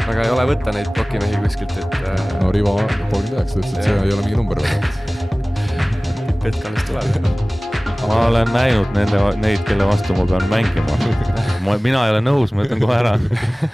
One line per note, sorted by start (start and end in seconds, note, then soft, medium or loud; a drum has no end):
0.00 11.61 C4 medium
0.00 11.61 G#4 medium
0.00 11.61 F5 medium
0.00 snare loud
0.12 0.18 F2 medium
0.12 closed hi-hat medium
0.23 0.34 C3 medium
0.23 closed hi-hat medium
0.23 open hi-hat loud
0.36 0.46 F2 medium
0.36 snare soft
0.36 closed hi-hat medium
0.48 0.58 G#2 loud
0.48 kick loud
0.48 closed hi-hat medium
0.60 0.67 D#2 medium
0.60 closed hi-hat soft
0.72 closed hi-hat medium
0.72 open hi-hat loud
0.85 0.91 F2 medium
0.85 closed hi-hat medium
0.96 1.03 F2 medium
0.96 kick loud
0.96 snare loud
0.96 clap loud
0.96 closed hi-hat medium
1.09 1.18 C3 medium
1.20 1.31 F2 medium
1.20 closed hi-hat medium
1.20 open hi-hat loud
1.33 1.43 G#2 loud
1.33 snare soft
1.33 closed hi-hat medium
1.45 1.52 D#2 medium
1.45 kick loud
1.45 closed hi-hat medium
1.57 snare soft
1.57 closed hi-hat medium
1.69 1.76 F2 medium
1.69 closed hi-hat medium
1.69 open hi-hat loud
1.81 1.88 F2 medium
1.81 closed hi-hat medium
1.93 2.03 C3 medium
1.93 kick loud
1.93 snare loud
1.93 clap loud
1.93 closed hi-hat medium
2.05 2.15 F2 medium
2.05 closed hi-hat medium
2.16 2.27 G#2 loud
2.16 closed hi-hat medium
2.16 open hi-hat loud
2.30 2.36 D#2 medium
2.30 snare medium
2.30 closed hi-hat medium
2.41 kick loud
2.41 closed hi-hat medium
2.54 2.60 F2 medium
2.54 closed hi-hat soft
2.66 2.72 F2 medium
2.66 closed hi-hat medium
2.66 open hi-hat loud
2.78 2.88 C3 medium
2.78 clap soft
2.78 closed hi-hat medium
2.90 3.00 F2 medium
2.90 kick loud
2.90 snare loud
2.90 clap loud
2.90 closed hi-hat medium
3.02 3.12 G#2 loud
3.14 3.21 D#2 medium
3.14 closed hi-hat medium
3.14 open hi-hat loud
3.26 closed hi-hat medium
3.26 closed hi-hat soft
3.38 3.45 F2 medium
3.38 kick loud
3.38 closed hi-hat medium
3.51 3.57 F2 medium
3.51 closed hi-hat soft
3.62 3.73 C3 medium
3.62 open hi-hat loud
3.62 open hi-hat medium
3.75 3.85 F2 medium
3.75 closed hi-hat medium
3.87 3.97 G#2 loud
3.87 kick loud
3.87 snare loud
3.87 clap loud
3.87 closed hi-hat medium
3.99 4.06 D#2 medium
3.99 closed hi-hat soft
4.11 closed hi-hat medium
4.11 open hi-hat loud
4.23 4.30 F2 medium
4.23 snare soft
4.23 closed hi-hat medium
4.35 4.42 F2 medium
4.35 kick loud
4.35 closed hi-hat medium
4.47 4.57 C3 medium
4.47 closed hi-hat soft
4.59 4.69 F2 medium
4.59 closed hi-hat medium
4.59 open hi-hat loud
4.72 4.81 G#2 loud
4.72 closed hi-hat medium
4.83 4.90 D#2 medium
4.83 kick loud
4.83 snare loud
4.83 clap loud
4.83 closed hi-hat medium
5.08 5.14 F2 medium
5.08 closed hi-hat medium
5.08 open hi-hat loud
5.20 5.27 F2 medium
5.20 snare soft
5.20 closed hi-hat medium
5.32 5.42 C3 medium
5.32 kick loud
5.32 closed hi-hat medium
5.44 5.54 F2 medium
5.44 snare soft
5.44 closed hi-hat soft
5.56 5.66 G#2 loud
5.56 closed hi-hat medium
5.56 open hi-hat loud
5.68 5.75 D#2 medium
5.68 closed hi-hat medium
5.80 kick loud
5.80 snare loud
5.80 clap loud
5.80 closed hi-hat medium
5.93 5.99 F2 medium
5.93 closed hi-hat medium
6.04 6.11 F2 medium
6.04 closed hi-hat medium
6.04 open hi-hat loud
6.17 6.27 C3 medium
6.17 snare medium
6.17 closed hi-hat medium
6.29 6.39 F2 medium
6.29 kick loud
6.29 closed hi-hat loud
6.41 6.51 G#2 loud
6.41 closed hi-hat soft
6.53 6.60 D#2 medium
6.53 closed hi-hat medium
6.53 open hi-hat loud
6.65 clap soft
6.65 closed hi-hat medium
6.77 6.84 F2 medium
6.77 kick loud
6.77 snare loud
6.77 clap loud
6.77 closed hi-hat medium
6.89 6.96 F2 medium
7.01 7.11 C3 medium
7.01 closed hi-hat medium
7.01 open hi-hat loud
7.13 7.23 F2 medium
7.13 closed hi-hat medium
7.13 closed hi-hat soft
7.25 7.36 F2 medium
7.25 7.59 C4 medium
7.25 7.59 F4 medium
7.25 7.59 G#4 medium
7.25 11.61 F5 medium
7.25 kick loud
7.25 closed hi-hat medium
7.25 shekere medium
7.38 7.48 G#2 loud
7.38 closed hi-hat soft
7.38 shekere soft
7.49 7.56 D#2 medium
7.49 open hi-hat medium
7.49 open hi-hat loud
7.62 7.75 C4 medium
7.62 7.75 F4 medium
7.62 7.75 G#4 medium
7.62 closed hi-hat medium
7.62 shekere medium
7.74 7.81 F2 medium
7.74 kick loud
7.74 snare loud
7.74 clap loud
7.74 closed hi-hat medium
7.74 shekere medium
7.86 7.93 F2 medium
7.86 8.07 C4 medium
7.86 8.07 F4 medium
7.86 8.07 G#4 medium
7.86 snare medium
7.86 closed hi-hat soft
7.86 high woodblock medium
7.86 shekere soft
7.98 8.08 C3 medium
7.98 closed hi-hat medium
7.98 open hi-hat loud
8.10 8.20 F2 medium
8.10 8.23 C4 medium
8.10 8.23 F4 medium
8.10 8.23 G#4 medium
8.10 snare soft
8.10 closed hi-hat medium
8.10 shekere medium
8.22 8.32 G#2 loud
8.22 kick loud
8.22 closed hi-hat medium
8.22 shekere medium
8.34 8.41 D#2 medium
8.34 closed hi-hat soft
8.34 shekere soft
8.46 8.59 C4 medium
8.46 8.59 F4 medium
8.46 8.59 A#4 medium
8.46 closed hi-hat medium
8.46 open hi-hat loud
8.46 high woodblock medium
8.58 8.65 F2 medium
8.58 closed hi-hat medium
8.58 shekere medium
8.70 8.77 F2 medium
8.70 kick loud
8.70 snare loud
8.70 clap loud
8.70 closed hi-hat loud
8.70 shekere medium
8.83 8.93 C3 medium
8.83 8.96 C4 medium
8.83 8.96 F4 medium
8.83 8.96 G#4 loud
8.83 shekere soft
8.94 9.05 F2 medium
8.94 closed hi-hat medium
8.94 open hi-hat loud
9.07 9.17 G#2 loud
9.07 snare soft
9.07 snare medium
9.07 closed hi-hat medium
9.07 shekere medium
9.18 9.26 D#2 medium
9.18 9.53 C4 medium
9.18 9.53 F4 medium
9.18 9.53 G#4 medium
9.18 kick loud
9.18 closed hi-hat loud
9.18 shekere medium
9.31 snare soft
9.31 closed hi-hat soft
9.31 shekere soft
9.43 9.50 F2 medium
9.43 closed hi-hat medium
9.43 open hi-hat loud
9.54 9.62 F2 medium
9.54 9.68 C4 medium
9.54 9.68 F4 medium
9.54 9.68 G#4 medium
9.54 closed hi-hat medium
9.54 shekere medium
9.67 9.78 C3 medium
9.67 kick loud
9.67 snare loud
9.67 clap loud
9.67 closed hi-hat medium
9.67 shekere medium
9.79 9.89 F2 medium
9.79 10.00 C4 medium
9.79 10.00 F4 medium
9.79 10.00 G#4 medium
9.79 snare medium
9.79 closed hi-hat medium
9.79 high woodblock medium
9.79 shekere soft
9.91 10.02 G#2 loud
9.91 closed hi-hat medium
9.91 open hi-hat loud
10.04 10.10 D#2 medium
10.04 10.16 C4 medium
10.04 10.16 F4 medium
10.04 10.16 G#4 medium
10.04 snare medium
10.04 closed hi-hat medium
10.04 shekere medium
10.15 kick loud
10.15 closed hi-hat medium
10.15 shekere medium
10.28 10.35 F2 medium
10.28 closed hi-hat soft
10.28 shekere soft
10.40 10.47 F2 medium
10.40 10.53 C4 medium
10.40 10.53 F4 medium
10.40 10.53 A#4 medium
10.40 closed hi-hat medium
10.40 open hi-hat loud
10.40 high woodblock medium
10.52 10.62 C3 medium
10.52 snare medium
10.52 clap soft
10.52 closed hi-hat medium
10.52 shekere medium
10.64 10.74 F2 medium
10.64 kick loud
10.64 snare loud
10.64 clap loud
10.64 closed hi-hat medium
10.64 shekere medium
10.77 10.86 G#2 loud
10.77 10.89 C4 medium
10.77 10.89 F4 medium
10.77 10.89 G#4 loud
10.77 shekere soft
10.88 10.95 D#2 medium
10.88 closed hi-hat medium
10.88 open hi-hat loud
11.01 snare medium
11.01 closed hi-hat medium
11.01 closed hi-hat soft
11.01 shekere medium
11.12 11.19 F2 medium
11.12 11.46 C4 medium
11.12 11.46 F4 medium
11.12 11.46 G#4 medium
11.12 kick loud
11.12 closed hi-hat loud
11.12 shekere medium
11.25 11.31 F2 medium
11.25 closed hi-hat medium
11.25 shekere soft
11.36 11.47 C3 medium
11.36 open hi-hat medium
11.36 open hi-hat loud
11.49 11.59 F2 medium
11.49 11.61 C4 medium
11.49 11.61 F4 medium
11.49 11.61 G#4 medium
11.49 closed hi-hat medium
11.49 shekere medium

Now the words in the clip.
väga ei ole võtta neid plokimehi kuskilt, et äh, no Rivo kolmkümmend üheksa, ta ütles, et see ei ole mingi number veel, et tipphetk alles tuleb, ma olen näinud nende, neid, kelle vastu ma pean mängima. ma, mina ei ole nõus, ma ütlen kohe ära